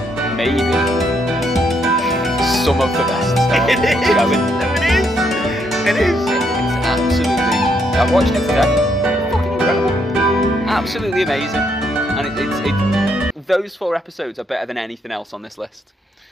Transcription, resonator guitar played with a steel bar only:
0, 0, Header, 1, 2, 480
1, 0, Start_track
1, 0, Tempo, 277393
1, 773, Time_signature, 4, 2, 24, 8
1, 23023, End_track
2, 0, Start_track
2, 0, Title_t, "Resonator guitar played with a steel bar"
2, 0, Program_c, 0, 25
2, 0, Note_on_c, 0, 62, 82
2, 285, Note_off_c, 0, 62, 0
2, 306, Note_on_c, 0, 62, 87
2, 746, Note_off_c, 0, 62, 0
2, 784, Note_on_c, 0, 67, 97
2, 2400, Note_off_c, 0, 67, 0
2, 2702, Note_on_c, 0, 64, 80
2, 4134, Note_on_c, 0, 67, 85
2, 4181, Note_off_c, 0, 64, 0
2, 6527, Note_on_c, 0, 71, 98
2, 6606, Note_off_c, 0, 67, 0
2, 7012, Note_on_c, 0, 67, 88
2, 7025, Note_off_c, 0, 71, 0
2, 7493, Note_on_c, 0, 71, 104
2, 7507, Note_off_c, 0, 67, 0
2, 8444, Note_off_c, 0, 71, 0
2, 8451, Note_on_c, 0, 69, 99
2, 9398, Note_off_c, 0, 69, 0
2, 9419, Note_on_c, 0, 69, 92
2, 10095, Note_off_c, 0, 69, 0
2, 10370, Note_on_c, 0, 67, 96
2, 11215, Note_on_c, 0, 70, 72
2, 11241, Note_off_c, 0, 67, 0
2, 11314, Note_off_c, 0, 70, 0
2, 11321, Note_on_c, 0, 71, 99
2, 14210, Note_on_c, 0, 69, 103
2, 14292, Note_off_c, 0, 71, 0
2, 14680, Note_on_c, 0, 74, 109
2, 14705, Note_off_c, 0, 69, 0
2, 15640, Note_on_c, 0, 71, 116
2, 15674, Note_off_c, 0, 74, 0
2, 15877, Note_off_c, 0, 71, 0
2, 15891, Note_on_c, 0, 69, 89
2, 16109, Note_off_c, 0, 69, 0
2, 16113, Note_on_c, 0, 71, 104
2, 16616, Note_off_c, 0, 71, 0
2, 16618, Note_on_c, 0, 67, 96
2, 16850, Note_on_c, 0, 71, 97
2, 16872, Note_off_c, 0, 67, 0
2, 17085, Note_on_c, 0, 69, 108
2, 17092, Note_off_c, 0, 71, 0
2, 17555, Note_off_c, 0, 69, 0
2, 17562, Note_on_c, 0, 67, 105
2, 17792, Note_off_c, 0, 67, 0
2, 17813, Note_on_c, 0, 67, 76
2, 18030, Note_off_c, 0, 67, 0
2, 23023, End_track
0, 0, End_of_file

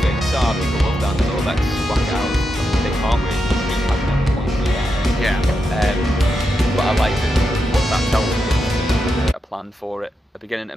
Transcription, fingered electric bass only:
0, 0, Header, 1, 2, 480
1, 0, Start_track
1, 0, Tempo, 385356
1, 37, Time_signature, 4, 2, 24, 8
1, 11621, End_track
2, 0, Start_track
2, 0, Title_t, "Fingered electric bass"
2, 0, Program_c, 0, 33
2, 34, Note_on_c, 0, 37, 93
2, 239, Note_off_c, 0, 37, 0
2, 269, Note_on_c, 0, 37, 76
2, 477, Note_off_c, 0, 37, 0
2, 518, Note_on_c, 0, 37, 87
2, 722, Note_off_c, 0, 37, 0
2, 752, Note_on_c, 0, 37, 81
2, 959, Note_off_c, 0, 37, 0
2, 995, Note_on_c, 0, 37, 91
2, 1201, Note_off_c, 0, 37, 0
2, 1231, Note_on_c, 0, 37, 92
2, 1439, Note_off_c, 0, 37, 0
2, 1478, Note_on_c, 0, 37, 90
2, 1684, Note_off_c, 0, 37, 0
2, 1718, Note_on_c, 0, 32, 86
2, 1923, Note_off_c, 0, 32, 0
2, 1959, Note_on_c, 0, 32, 90
2, 2165, Note_off_c, 0, 32, 0
2, 2204, Note_on_c, 0, 32, 80
2, 2407, Note_off_c, 0, 32, 0
2, 2439, Note_on_c, 0, 32, 89
2, 2645, Note_off_c, 0, 32, 0
2, 2679, Note_on_c, 0, 32, 86
2, 2886, Note_off_c, 0, 32, 0
2, 2917, Note_on_c, 0, 32, 88
2, 3124, Note_off_c, 0, 32, 0
2, 3174, Note_on_c, 0, 32, 93
2, 3374, Note_off_c, 0, 32, 0
2, 3406, Note_on_c, 0, 29, 87
2, 3610, Note_off_c, 0, 29, 0
2, 3655, Note_on_c, 0, 30, 89
2, 3855, Note_off_c, 0, 30, 0
2, 3884, Note_on_c, 0, 30, 96
2, 4089, Note_off_c, 0, 30, 0
2, 4132, Note_on_c, 0, 30, 79
2, 4334, Note_off_c, 0, 30, 0
2, 4365, Note_on_c, 0, 30, 88
2, 4570, Note_off_c, 0, 30, 0
2, 4605, Note_on_c, 0, 30, 84
2, 4810, Note_off_c, 0, 30, 0
2, 4843, Note_on_c, 0, 30, 91
2, 5049, Note_off_c, 0, 30, 0
2, 5089, Note_on_c, 0, 30, 96
2, 5292, Note_off_c, 0, 30, 0
2, 5323, Note_on_c, 0, 30, 96
2, 5529, Note_off_c, 0, 30, 0
2, 5563, Note_on_c, 0, 30, 89
2, 5769, Note_off_c, 0, 30, 0
2, 5804, Note_on_c, 0, 30, 94
2, 6002, Note_off_c, 0, 30, 0
2, 6044, Note_on_c, 0, 30, 78
2, 6242, Note_off_c, 0, 30, 0
2, 6288, Note_on_c, 0, 30, 83
2, 6484, Note_off_c, 0, 30, 0
2, 6531, Note_on_c, 0, 30, 84
2, 6726, Note_off_c, 0, 30, 0
2, 6767, Note_on_c, 0, 30, 85
2, 6964, Note_off_c, 0, 30, 0
2, 7012, Note_on_c, 0, 39, 93
2, 7207, Note_off_c, 0, 39, 0
2, 7250, Note_on_c, 0, 30, 94
2, 7445, Note_off_c, 0, 30, 0
2, 7491, Note_on_c, 0, 37, 84
2, 7686, Note_off_c, 0, 37, 0
2, 7729, Note_on_c, 0, 31, 101
2, 7958, Note_off_c, 0, 31, 0
2, 7977, Note_on_c, 0, 31, 90
2, 8201, Note_off_c, 0, 31, 0
2, 8212, Note_on_c, 0, 31, 94
2, 8667, Note_off_c, 0, 31, 0
2, 8687, Note_on_c, 0, 31, 98
2, 8915, Note_off_c, 0, 31, 0
2, 8928, Note_on_c, 0, 38, 102
2, 9155, Note_off_c, 0, 38, 0
2, 9165, Note_on_c, 0, 31, 100
2, 9393, Note_off_c, 0, 31, 0
2, 9407, Note_on_c, 0, 33, 94
2, 9634, Note_off_c, 0, 33, 0
2, 9642, Note_on_c, 0, 33, 107
2, 9871, Note_off_c, 0, 33, 0
2, 9881, Note_on_c, 0, 33, 81
2, 10110, Note_off_c, 0, 33, 0
2, 10120, Note_on_c, 0, 33, 97
2, 10349, Note_off_c, 0, 33, 0
2, 10360, Note_on_c, 0, 33, 86
2, 10589, Note_off_c, 0, 33, 0
2, 10602, Note_on_c, 0, 33, 96
2, 10829, Note_off_c, 0, 33, 0
2, 10843, Note_on_c, 0, 33, 103
2, 11070, Note_off_c, 0, 33, 0
2, 11081, Note_on_c, 0, 33, 96
2, 11308, Note_off_c, 0, 33, 0
2, 11326, Note_on_c, 0, 37, 90
2, 11550, Note_off_c, 0, 37, 0
2, 11560, Note_on_c, 0, 38, 96
2, 11621, Note_off_c, 0, 38, 0
2, 11621, End_track
0, 0, End_of_file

